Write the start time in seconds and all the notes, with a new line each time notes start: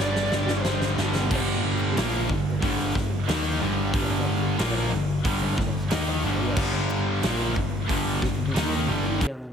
Already playing: D5
0.00 G1 G2 D3 G3
0.16 snare
0.32 G1 G2 D3 G3, snare
0.48 snare
0.61 G1 C5, snare
0.66 G2 D3 G3
0.82 snare
0.97 G1 G2 D3 G3, snare
1.15 snare
1.31 G1 G2 D3 G3, kick, crash
1.97 A#1 A#2 F3 A#3, snare, open hi-hat
2.29 G1 G2 D3, kick
2.62 G1 G2 D3 G3, kick, open hi-hat
2.95 G1 G2 D3, kick, snare
3.28 D#2 D#3 A#3 D#4, snare, open hi-hat
3.62 G1 G2 D3 G3
3.93 G1 G2 D3 G3, kick, open hi-hat
4.59 A#1 A#2 F3 A#3, snare, open hi-hat
4.92 G1 G2 D3
5.25 G1 G2 D3 G3, kick, open hi-hat
5.58 G1 G2 D3, kick, snare
5.91 D#2 D#3 A#3 D#4, snare, open hi-hat
6.23 G1 G2 D3 G3
6.57 G1 G2 D3 G3, kick, crash
7.22 A#1 A#2 F3, snare, open hi-hat
7.26 A#2 A#3
7.55 G1 G2 D3, kick
7.59 D3
7.89 G1 G2 D3 G3, kick, open hi-hat
8.22 G1 G2 D3, kick, snare
8.55 D#2 D#3 A#3 D#4, snare, open hi-hat
8.88 G1 G2 D3 G3
9.21 G1 G2 D3 G3, kick, open hi-hat